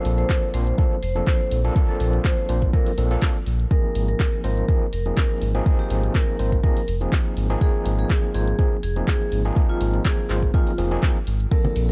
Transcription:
Already playing: F3 A#3 C4 D4 A4
0.05 A#1, open hi-hat
0.18 C5, closed hi-hat
0.29 kick, clap, closed hi-hat
0.54 A#1 F3 A#3 C4 D4 C5, open hi-hat
0.67 closed hi-hat
0.78 F3 A#3 C4 D4 A4, kick, closed hi-hat
1.03 F1 C5, open hi-hat
1.15 F3 A#3 C4 D4 A4, closed hi-hat
1.27 C5, kick, clap, closed hi-hat
1.51 A#1, open hi-hat
1.64 F3 A#3 C4 D4 A4, closed hi-hat
1.75 F3 A#3 C4 D4 A4, kick, closed hi-hat
1.89 A4
2.00 A#1, open hi-hat
2.13 closed hi-hat
2.25 C5, kick, clap, closed hi-hat
2.49 A#1 F3 A#3 C4 D4 C5, open hi-hat
2.62 kick, closed hi-hat
2.73 F3 A#3 C4 D4 A4 A#4, kick, closed hi-hat
2.86 open hi-hat
2.98 A#1 F3 A#3 C4 D4 A4, open hi-hat
3.11 F3 A#3 C4 D4 A4, closed hi-hat
3.22 kick, clap, closed hi-hat
3.46 A#1, open hi-hat
3.60 closed hi-hat
3.71 F3 A#3 C4 D#4 G#4 A#4, kick, closed hi-hat
3.95 G#1, open hi-hat
4.08 A#4, closed hi-hat
4.20 kick, clap, closed hi-hat
4.44 G#1 F3 A#3 C4 D#4 A#4 C5, open hi-hat
4.57 closed hi-hat
4.68 F3 A#3 C4 D#4 G#4, kick, closed hi-hat
4.93 F1 A#4, open hi-hat
5.06 F3 A#3 C4 D#4 G#4, closed hi-hat
5.17 A#4, kick, clap, closed hi-hat
5.42 G#1, open hi-hat
5.54 F3 A#3 C4 D#4 G#4, closed hi-hat
5.66 D#4 G#4, kick, closed hi-hat
5.79 G4
5.90 G#1, open hi-hat
6.03 closed hi-hat
6.15 A#4, kick, clap, closed hi-hat
6.39 G#1 F3 A#3 C4 D#4 C5, open hi-hat
6.52 kick, closed hi-hat
6.63 F3 A#3 C4 D#4 G#4 A#4, kick, closed hi-hat
6.77 open hi-hat
6.88 F1, open hi-hat
7.01 F3 A#3 C4 D#4 G#4, closed hi-hat
7.12 kick, clap, closed hi-hat
7.37 G#1, open hi-hat
7.50 F3 A#3 C4 D#4 G#4, closed hi-hat
7.61 F3 A#3 C4 D#4 G#4, kick, closed hi-hat
7.85 G#1, open hi-hat
7.99 G#4, closed hi-hat
8.10 kick, clap, closed hi-hat
8.34 G#1 F3 A#3 C4 D#4 G#4 C5, open hi-hat
8.48 closed hi-hat
8.59 F3 A#3 C4 D#4 G#4, kick, closed hi-hat
8.83 F1 G#4, open hi-hat
8.96 F3 A#3 C4 D#4 G#4, closed hi-hat
9.08 G#4, kick, clap, closed hi-hat
9.32 G#1, open hi-hat
9.45 F3 A#3 C4 D#4 G#4, closed hi-hat
9.56 F3 A#3 C4 D#4 G#4, kick, closed hi-hat
9.69 F4
9.81 G#1, open hi-hat
9.94 closed hi-hat
10.05 G#4, kick, clap, closed hi-hat
10.29 G#1 F3 A#3 C4 D#4 C5, clap, open hi-hat
10.43 kick, closed hi-hat
10.54 F3 A#3 C4 D#4 F4 G#4, kick, closed hi-hat
10.67 open hi-hat
10.78 F1 F3 A#3 C4 D#4 G#4, open hi-hat
10.91 F3 A#3 C4 D#4 G#4, closed hi-hat
11.03 kick, clap, closed hi-hat
11.27 G#1, open hi-hat
11.40 closed hi-hat
11.51 F3 A#3 C4 D4 A4 A#4, kick, closed hi-hat, ride
11.65 high conga
11.76 A#1, open hi-hat, ride

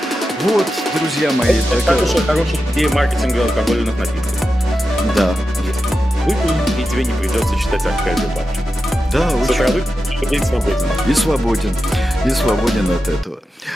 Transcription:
Already playing: A3 B3 D4 F#4 A4 B4 C#5 F#5 C#6, riser
0.03 snare
0.11 snare, closed hi-hat
0.21 E5, snare, closed hi-hat
0.27 A3 B3 D4 F#4 A4 C#5 F#5, kick, snare, closed hi-hat
0.40 snare
0.48 snare, closed hi-hat
0.59 E5, snare
0.65 A3 B3 D4 F#4 A4 B4 C#5 F#5, kick, snare, closed hi-hat
0.69 C#5
0.78 snare
0.84 A3 B3 D4 F#4 A4 B4 C#5 F#5, snare, closed hi-hat
0.96 snare, closed hi-hat
1.05 snare
1.17 snare
1.30 snare
1.42 B1 A3 D4 F#4 B4 C#5 D5, kick, closed hi-hat, crash, downlifter
1.61 closed hi-hat
1.71 C#5
1.80 closed hi-hat
1.90 B4
1.98 B1 A3 D4 F#4 B4 E5, closed hi-hat, high woodblock
2.09 A4
2.17 B1 A3 D4 F#4 B4 D5, snare, closed hi-hat, high woodblock
2.36 closed hi-hat
2.55 closed hi-hat
2.73 closed hi-hat
2.79 closed hi-hat
2.84 closed hi-hat, high woodblock
2.88 C#5, closed hi-hat
2.92 B1 A3 D4 F#4 B4 C#5 F#5, kick, closed hi-hat
3.11 closed hi-hat
3.21 E5
3.30 closed hi-hat
3.40 D5
3.48 B1 A3 D4 F#4 B4 E5, closed hi-hat, high woodblock
3.59 C#5
3.67 B1 A3 D4 F#4 B4 D5, snare, closed hi-hat
3.86 closed hi-hat
4.05 closed hi-hat
4.23 closed hi-hat
4.29 closed hi-hat
4.34 closed hi-hat
4.38 B1 F#5, closed hi-hat
4.42 A3 D4 F#4 C#5, kick, closed hi-hat
4.61 closed hi-hat
4.71 E5
4.79 closed hi-hat
4.90 D5
4.98 B1 A3 D4 F#4 B4 E5, closed hi-hat, high woodblock
5.09 C#5
5.17 B1 A3 D4 F#4 B4 D5, snare, closed hi-hat, high woodblock
5.36 closed hi-hat
5.55 closed hi-hat
5.73 closed hi-hat
5.79 closed hi-hat
5.84 closed hi-hat, high woodblock
5.88 B1, closed hi-hat
5.92 A3 D4 F#4 B4 C#5 A5, kick, closed hi-hat
6.11 closed hi-hat
6.21 G5
6.29 closed hi-hat
6.40 E5
6.48 B1 A3 D4 F#4 B4 E5, closed hi-hat, high woodblock
6.59 D5
6.67 B1 A3 D4 F#4 B4 D5, snare, closed hi-hat
6.86 B1 A3 D4 F#4 B4 C#5 C#6, closed hi-hat
7.05 closed hi-hat
7.23 closed hi-hat
7.29 closed hi-hat
7.34 closed hi-hat
7.38 E1 D5, kick, closed hi-hat
7.42 G3 D4 B4 B5, closed hi-hat
7.61 closed hi-hat
7.71 A5
7.80 closed hi-hat
7.90 G5
7.98 E1 G3 D4 E4 B4 F#5, closed hi-hat, high woodblock
8.09 F#5
8.17 E1 G3 D4 E4 B4 E5, snare, closed hi-hat, high woodblock
8.36 closed hi-hat
8.55 closed hi-hat
8.73 closed hi-hat
8.79 closed hi-hat
8.84 closed hi-hat, high woodblock
8.88 closed hi-hat
8.92 E1 G3 D4 D5 G5, kick, closed hi-hat
9.11 closed hi-hat
9.22 F#5
9.30 closed hi-hat
9.40 E5
9.48 E1 G3 D4 E4 B4 F#5, closed hi-hat, high woodblock
9.59 D5
9.67 E1 G3 D4 E4 B4 E5, snare, closed hi-hat
9.86 closed hi-hat
10.05 closed hi-hat
10.24 closed hi-hat
10.29 closed hi-hat
10.34 closed hi-hat
10.38 F#1 F#3 C#4 E4 A#4 C#5 E5, kick, closed hi-hat
10.42 closed hi-hat
10.61 closed hi-hat
10.71 D5
10.80 closed hi-hat
10.90 C#5
10.98 F#1 F#3 C#4 E4 A#4 F#5, closed hi-hat, high woodblock
11.09 A#4
11.17 F#1 F#3 C#4 E4 A#4 E5, snare, closed hi-hat, high woodblock
11.36 closed hi-hat
11.55 closed hi-hat
11.73 closed hi-hat
11.79 closed hi-hat
11.84 closed hi-hat, high woodblock
11.88 closed hi-hat
11.92 F#1 F#3 C#4 A#4 C#5 F#5, kick, closed hi-hat
12.11 closed hi-hat
12.21 E5
12.30 closed hi-hat
12.40 D5
12.48 F#1 F#3 C#4 E4 A#4 F#5, closed hi-hat, high woodblock
12.58 C#5
12.67 F#1 F#3 C#4 E4 A#4 E5, snare, closed hi-hat
12.86 F#1 F#3 C#4 E4 A#4 C#5, closed hi-hat
13.05 closed hi-hat

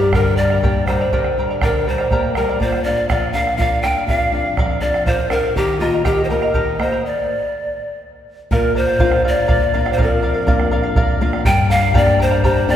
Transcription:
Already playing: G2 G3 G4
0.01 A#4 D5 A#5
0.13 D3 G4 A#4 D5 G5 A#5, bombo rim, bombo low
0.37 G3 A#4 D5 G5 A#5, bombo rim
0.50 A#4 D5 A#5, bombo rim
0.63 A#3 G4 A#4 D5 G5 A#5, bombo low
0.87 G3 A#4 C5 D5 G5 A#5, bombo rim
0.99 A#4 D5 A#5, bombo rim
1.12 D3 G4 A#4 D5 G5 A#5, bombo low
1.24 bombo rim
1.38 G3 A#4 D5 G5 A#5, bombo rim
1.51 A#4 D5 A#5
1.62 D3 G4 A#4 D5 G5 A#5, bombo rim, bombo low
1.87 G3 A#4 C5 D5 G5 A#5
1.98 A#4 D5 A#5, bombo rim
2.11 A#3 G4 A#4 D5 G5 A#5, bombo low
2.35 G3 A#4 D5 G5 A#5, bombo rim
2.49 A#4 D5 A#5
2.60 A#2 A#4 C5 D5 F5, bombo rim, bombo low
2.72 bombo rim
2.84 D4 A#4 D5 F5
2.99 D5 F5
3.09 F3 A#4 D5 F5, bombo rim, bombo low
3.33 D4 A#4 D5 F5, bombo rim
3.47 D5 F5, bombo rim
3.57 F4 A#4 D5 F5, bombo low
3.83 D4 A#4 D5 F5 G5, bombo rim
3.96 D5 F5, bombo rim
4.07 F2 A#4 D5 F5, bombo rim, bombo low
4.32 D4 A#4 D5 F5
4.46 D5 F5
4.57 F3 A#4 D5 F5, bombo rim, bombo low
4.81 D4 A#4 D5 F5, bombo rim
4.94 D5 F5, bombo rim
5.06 F4 A#4 C5 D5 F5, bombo low
5.30 D4 A#4 D5 F5, bombo rim
5.44 D5 F5, bombo rim
5.56 D#3 G4 A#4 D#5 G5 A#5, bombo rim, bombo low
5.68 bombo rim
5.80 A#3 F4 A#4 D#5 G5 A#5
5.93 A#4 D#5 A#5
6.04 D#3 G4 A#4 D#5 G5 A#5, bombo rim, bombo low
6.24 C5
6.30 A#3 A#4 D#5 G5 A#5, bombo rim
6.42 A#4 D#5 A#5, bombo rim
6.54 D#3 G4 A#4 D#5 G5 A#5, bombo low
6.79 A#3 A#4 C5 D#5 G5 A#5, bombo rim
6.92 A#4 D#5 A#5, bombo rim
7.06 D5
8.51 A#2 A#4 D5 F5, bombo low
8.64 bombo rim
8.75 A#4 C5 D5 F5
8.88 D5 F5, bombo rim
8.99 A#3 D4 F4 A#4 D5 F5, bombo low
9.12 bombo rim
9.24 A#4 D5 F5
9.36 D5 F5
9.48 A#4 D5 F5, bombo low
9.74 A#3 D4 F4 A#4 D5 F5
9.85 D5 F5, bombo rim
9.93 C5
9.97 F2 A#4 D5 F5, bombo low
10.03 A#4
10.12 bombo rim
10.22 A#4 D5 F5
10.34 D5 F5, bombo rim
10.47 A#3 D4 F4 A#4 D5 F5, bombo low
10.60 bombo rim
10.71 A#4 D5 F5
10.83 D5 F5
10.96 A#4 D5 F5, bombo low
11.21 A#3 D4 F4 A#4 D5 F5
11.33 D5 F5, bombo rim
11.45 G2 G4 A#4 D5 G5 A#5, bombo low
11.57 bombo rim
11.69 A#4 D5 F5 G5 A#5
11.81 A#4 D5 A#5, bombo rim
11.94 A#3 D4 G4 A#4 D5 G5 A#5, bombo low
12.07 bombo rim
12.19 A#4 C5 D5 G5 A#5
12.31 A#4 D5 A#5
12.43 G4 A#4 C5 D5 G5 A#5, bombo low
12.68 A#3 D4 G4 A#4 D5 G5 A#5

